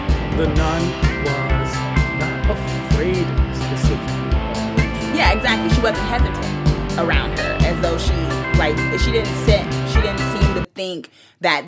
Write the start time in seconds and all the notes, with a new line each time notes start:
Already playing: B4 D5 G5 D6
0.08 A1 G2 D3 G3 B3 D4 G4, kick, snare
0.12 G4
0.20 high tom
0.32 B1, mid tom
0.45 floor tom
0.55 C2 C3 G3 C4 E4 G4 E5, kick, crash
0.79 C3 E3, closed hi-hat
1.02 C2 E3 G4 C5, kick, snare
1.25 C3 G3 G4 C5, closed hi-hat
1.49 C2 B3 E4 A4, kick
1.73 C3 E3 G3 C4 E4 G4 A4, closed hi-hat
1.96 C2 C3 G3 B3 E4 G4 C5, kick, snare
2.19 C3 G3, closed hi-hat
2.43 C2 C3 G3 E4 G4, kick
2.65 C3 E3, closed hi-hat
2.89 C2 E3, kick, snare
3.12 C3 G3, closed hi-hat
3.36 C2 B3, kick
3.60 C3 E3 G3 C4 E4 G4, closed hi-hat
3.84 C2 C3 G3 B3 E4 G4, kick, snare
4.07 C3 G3, closed hi-hat
4.31 A1 A2 E3 A3 C4 E4 A4 C5, kick
4.55 A2 E3, closed hi-hat
4.77 A1 E3 D5, kick, snare
5.01 A2 G3, closed hi-hat
5.24 A1 C4 E5, kick
5.47 A2 E3 C4 E4 A4 G5, closed hi-hat
5.52 A2
5.71 A1 A2 E3 C4 E4 A4 D5, kick, snare
5.94 G1 G2 D3 F3 G3 D4 F4 G4 B4 D5, closed hi-hat
5.98 G3 B3 G4
6.19 G1 G2, kick
6.41 G2 D3, closed hi-hat
6.66 G1 F3, kick, snare
6.89 G2 G3, closed hi-hat
7.12 G1 G2 D3 F3 G3 B3 G4, kick
7.36 G1 G2 D3 F3 G3 B3 G4 E5, closed hi-hat
7.60 A1 B3, kick, snare
7.83 B1 G3, closed hi-hat
8.06 C2 C3 E3 G3 E4 G4 E5, kick
8.30 C3 E3 D5, closed hi-hat
8.44 C5
8.54 C2 E3, kick, snare
8.77 C3 G3 C5, closed hi-hat
9.01 C2 B3, kick
9.23 C3 E3 G3 E4 G4, closed hi-hat
9.47 C2 C3 E3 G3 B3 E4 G4, kick, snare
9.70 C3 G3, closed hi-hat
9.94 C2 C3 E3 G3 E4 G4 B4 E5, kick
10.18 C3 E3 B4 E5, closed hi-hat
10.41 C2 E3 B4 E5, kick, snare